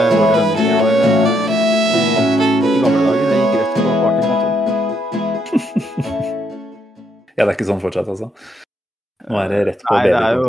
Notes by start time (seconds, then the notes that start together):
Already playing: B3 E4 G#4 C#5
0.11 E3 G#3 B3 E4 G#4
0.34 B4
0.56 A2 E3 F#3 A3 C#4 F#4 A4
0.79 F#3 A3 C#4 F#4 C#5
1.03 A2 E3 F#3 A3 C#4 F#4
1.24 A3 E4 F#4 D5
1.47 E3 A3 E4 F#4 E5
1.70 A3 E4 F#4
1.92 D3 E3 A3 E4 F#4
2.15 A2 E3 F#3 A3 C#4 F#4
2.39 A4
2.61 F#3 A3 C#4 F#4 B4
2.84 A2 E3 F#3 A3 C#4 F#4 C#5
3.07 F#3 A3 C#4 F#4
3.29 G#3 B3 E4 G#4
3.52 B3 E4 G#4
3.75 E3 G#3 B3 E4 G#4
4.22 E3 G#3 B3 E4 G#4
4.66 G#3 B3 E4 G#4
4.89 B3 E4 G#4
5.12 E3 G#3 B3 E4 G#4
5.35 B3 E4 G#4
5.80 B3 E4 G#4
6.04 A2 E3 A3 C#4 E4 A4
6.50 A3 C#4 E4 A4
6.72 A3 C#4 E4 A4
6.95 A2 E3 A3 C#4 E4 A4
7.19 A3 C#4 E4 A4
7.64 A3 C#4 E4 A4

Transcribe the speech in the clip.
våre lønninger var i, i, gamle dager. Det gikk rett på partykontoen. ja, det er ikke sånn fortsatt, altså? Nå er det rett på.